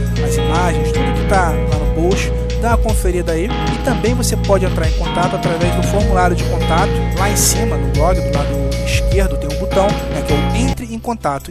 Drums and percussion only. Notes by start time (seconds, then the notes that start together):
0.16 snare, closed hi-hat
0.55 snare, closed hi-hat
0.94 closed hi-hat
1.16 snare
1.33 closed hi-hat
1.72 kick, closed hi-hat
2.11 snare, closed hi-hat
2.50 closed hi-hat
2.71 kick
2.89 kick, closed hi-hat
3.28 closed hi-hat
3.51 snare
3.67 snare, closed hi-hat
3.89 snare
4.05 closed hi-hat
4.44 closed hi-hat
4.67 snare
4.83 kick, open hi-hat
5.04 closed hi-hat
5.23 snare, closed hi-hat
5.43 snare, closed hi-hat
5.61 snare, closed hi-hat
5.83 snare, closed hi-hat
6.00 kick, closed hi-hat, tambourine
6.38 snare, closed hi-hat, tambourine
6.60 tambourine
6.78 snare, closed hi-hat, tambourine
7.17 closed hi-hat, tambourine
7.38 snare, tambourine
7.55 closed hi-hat, tambourine
7.94 kick, closed hi-hat, tambourine
8.15 tambourine
8.33 snare, closed hi-hat, tambourine
8.71 closed hi-hat, tambourine
8.92 kick, tambourine
9.11 kick, closed hi-hat, tambourine
9.50 closed hi-hat, tambourine
9.71 snare, tambourine
9.89 snare, closed hi-hat, tambourine
10.11 snare
10.28 closed hi-hat, tambourine
10.50 tambourine
10.68 closed hi-hat, tambourine